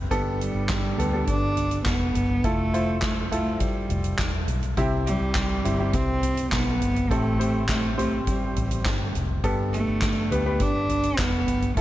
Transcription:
0.00 0.13 C4 medium
0.00 0.11 G4 medium
0.00 0.13 B4 medium
0.11 0.52 G1 loud
0.11 0.95 G2 medium
0.11 0.73 B3 medium
0.11 0.73 G4 medium
0.11 0.73 A4 loud
0.11 kick loud
0.11 closed hi-hat medium
0.40 1.24 G3 medium
0.40 closed hi-hat medium
0.55 0.95 G1 medium
0.69 kick loud
0.69 snare loud
0.69 clap medium
0.69 closed hi-hat medium
0.98 1.25 D2 medium
0.98 1.09 B3 medium
0.98 1.09 G4 medium
0.98 1.09 A4 medium
0.98 closed hi-hat medium
0.98 floor tom medium
1.13 1.95 B3 medium
1.13 1.96 G4 medium
1.13 1.96 A4 medium
1.27 1.82 G1 loud
1.27 1.82 D4 loud
1.27 kick medium
1.27 closed hi-hat medium
1.57 closed hi-hat medium
1.57 floor tom medium
1.71 closed hi-hat soft
1.86 2.13 F1 medium
1.86 2.46 B3 medium
1.86 kick loud
1.86 snare medium
1.86 clap medium
1.86 closed hi-hat medium
2.15 2.42 G1 medium
2.15 closed hi-hat medium
2.15 floor tom medium
2.29 floor tom medium
2.44 3.86 F1 loud
2.44 3.03 A3 loud
2.44 2.65 E4 medium
2.44 2.65 F4 medium
2.44 2.65 A4 medium
2.44 kick loud
2.44 closed hi-hat medium
2.74 3.15 E4 medium
2.74 3.15 F4 medium
2.74 3.15 C5 medium
2.74 closed hi-hat medium
3.02 3.30 A3 medium
3.02 kick loud
3.02 snare loud
3.02 clap medium
3.02 closed hi-hat medium
3.31 3.63 A3 medium
3.31 4.14 E4 medium
3.31 4.14 F4 medium
3.31 4.14 A4 medium
3.31 closed hi-hat medium
3.31 floor tom medium
3.60 4.48 G3 medium
3.60 kick loud
3.60 closed hi-hat medium
3.89 4.17 F1 medium
3.89 closed hi-hat medium
3.89 floor tom medium
4.04 closed hi-hat medium
4.19 4.46 E1 medium
4.19 kick loud
4.19 snare loud
4.19 clap medium
4.19 closed hi-hat medium
4.48 4.75 B1 medium
4.48 closed hi-hat medium
4.48 floor tom medium
4.63 closed hi-hat soft
4.63 floor tom medium
4.77 5.18 C2 loud
4.77 5.61 C3 medium
4.77 5.39 C4 medium
4.77 5.39 E4 medium
4.77 5.39 G4 medium
4.77 kick loud
4.77 closed hi-hat medium
5.07 5.96 G3 medium
5.07 closed hi-hat medium
5.21 5.62 C2 medium
5.35 kick loud
5.35 snare loud
5.35 clap medium
5.35 closed hi-hat medium
5.64 5.92 G1 medium
5.64 5.75 C4 medium
5.64 5.75 E4 medium
5.64 5.75 G4 medium
5.64 closed hi-hat medium
5.64 floor tom medium
5.79 6.62 C4 medium
5.79 6.62 E4 medium
5.79 6.62 G4 medium
5.93 6.48 C2 loud
5.93 6.52 C4 medium
5.93 kick loud
5.93 closed hi-hat medium
6.23 closed hi-hat medium
6.23 floor tom medium
6.37 closed hi-hat medium
6.52 6.79 B1 medium
6.52 7.13 B3 medium
6.52 kick loud
6.52 snare loud
6.52 clap medium
6.52 closed hi-hat medium
6.81 7.08 G1 medium
6.81 closed hi-hat medium
6.81 floor tom medium
6.96 closed hi-hat soft
6.96 floor tom medium
7.11 8.52 A1 medium
7.11 7.94 A2 medium
7.11 7.69 A3 medium
7.11 7.31 C4 medium
7.11 7.31 G4 medium
7.11 7.31 A4 medium
7.11 kick loud
7.11 closed hi-hat medium
7.39 7.81 C4 medium
7.39 7.81 G4 medium
7.39 7.81 C5 medium
7.39 closed hi-hat medium
7.69 7.96 A3 medium
7.69 kick loud
7.69 snare loud
7.69 clap medium
7.69 closed hi-hat medium
7.97 8.25 A3 medium
7.97 8.80 C4 medium
7.97 8.80 G4 medium
7.97 8.80 C5 medium
7.97 closed hi-hat medium
7.97 floor tom medium
8.27 9.11 G3 medium
8.27 kick medium
8.27 closed hi-hat medium
8.56 8.83 A1 medium
8.56 closed hi-hat medium
8.56 floor tom medium
8.71 closed hi-hat medium
8.85 9.13 G1 medium
8.85 kick loud
8.85 snare loud
8.85 clap medium
8.85 closed hi-hat medium
9.15 9.42 F1 medium
9.15 closed hi-hat medium
9.15 floor tom medium
9.29 floor tom medium
9.44 9.84 G1 loud
9.44 10.27 G2 medium
9.44 10.06 B3 medium
9.44 10.06 G4 medium
9.44 10.06 A4 medium
9.44 kick loud
9.44 closed hi-hat medium
9.73 10.63 A3 loud
9.73 closed hi-hat medium
9.88 10.28 G1 medium
10.02 kick loud
10.02 snare loud
10.02 clap medium
10.02 closed hi-hat medium
10.31 10.58 D2 medium
10.31 10.42 B3 medium
10.31 10.42 G4 medium
10.31 10.42 B4 medium
10.31 closed hi-hat medium
10.31 floor tom medium
10.46 11.28 B3 medium
10.46 11.28 G4 medium
10.46 11.29 B4 medium
10.60 11.15 G1 loud
10.60 11.22 D4 loud
10.60 kick medium
10.60 closed hi-hat medium
10.89 closed hi-hat medium
10.89 floor tom medium
11.03 closed hi-hat medium
11.18 11.46 F1 medium
11.18 11.78 B3 loud
11.18 kick loud
11.18 snare loud
11.18 clap medium
11.18 closed hi-hat medium
11.48 11.75 G1 medium
11.48 closed hi-hat medium
11.48 floor tom medium
11.62 closed hi-hat soft
11.62 floor tom medium
11.77 11.80 F1 loud
11.77 11.80 E4 medium
11.77 11.80 F4 medium
11.77 kick loud
11.77 closed hi-hat medium

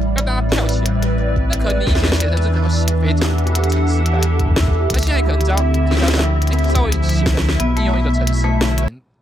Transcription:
0.00 1.83 A1 medium
0.00 1.87 A2 medium
0.00 1.87 G3 medium
0.00 0.25 D4 medium
0.00 0.25 E4 medium
0.00 8.88 E4 medium
0.00 3.08 D5 medium
0.00 8.88 E5 medium
0.18 closed hi-hat medium
0.38 1.87 C4 medium
0.38 3.08 B4 medium
0.52 snare loud
0.69 closed hi-hat medium
0.86 closed hi-hat medium
1.02 closed hi-hat soft
1.36 kick medium
1.53 closed hi-hat medium
1.70 closed hi-hat soft
1.87 4.87 E2 medium
1.87 4.90 E3 medium
1.87 kick loud
1.87 snare medium
1.95 snare medium
2.04 snare medium
2.12 snare loud
2.20 closed hi-hat medium
2.31 5.98 D4 medium
2.37 closed hi-hat soft
2.88 closed hi-hat medium
3.13 7.60 G4 medium
3.21 5.98 A4 medium
3.21 4.90 F#5 medium
3.21 snare loud
3.38 closed hi-hat soft
3.47 closed hi-hat soft
3.55 closed hi-hat medium
3.64 closed hi-hat soft
3.72 closed hi-hat soft
4.06 closed hi-hat medium
4.23 closed hi-hat medium
4.39 kick medium
4.39 closed hi-hat soft
4.45 kick medium
4.51 kick medium
4.56 kick medium
4.56 snare loud
4.62 kick medium
4.68 kick loud
4.90 7.56 D2 medium
4.90 7.60 D3 medium
4.90 kick medium
4.90 closed hi-hat medium
4.94 closed hi-hat medium
4.99 closed hi-hat soft
5.03 closed hi-hat soft
5.07 closed hi-hat soft
5.40 7.60 C4 medium
5.40 8.88 E5 medium
5.40 closed hi-hat soft
5.57 closed hi-hat medium
5.74 closed hi-hat soft
5.91 snare medium
5.97 snare medium
6.02 snare medium
6.08 7.60 F3 medium
6.08 snare medium
6.08 closed hi-hat medium
6.14 snare medium
6.19 snare loud
6.42 closed hi-hat soft
6.47 closed hi-hat soft
6.53 closed hi-hat soft
6.59 closed hi-hat soft
6.64 closed hi-hat soft
6.70 closed hi-hat soft
6.75 kick medium
6.75 closed hi-hat medium
6.92 closed hi-hat medium
7.09 closed hi-hat soft
7.26 kick loud
7.26 snare loud
7.37 snare medium
7.49 snare medium
7.60 8.88 B1 medium
7.60 8.88 B2 medium
7.60 7.70 B3 medium
7.60 closed hi-hat medium
7.77 7.92 A3 medium
7.77 closed hi-hat soft
7.94 8.00 B3 medium
7.94 cross-stick soft
8.11 8.88 A3 medium
8.27 closed hi-hat medium
8.44 8.54 A3 medium
8.44 cross-stick soft
8.54 8.88 D3 medium
8.61 8.67 A3 medium
8.61 snare loud
8.66 8.88 C#5 medium
8.78 closed hi-hat soft

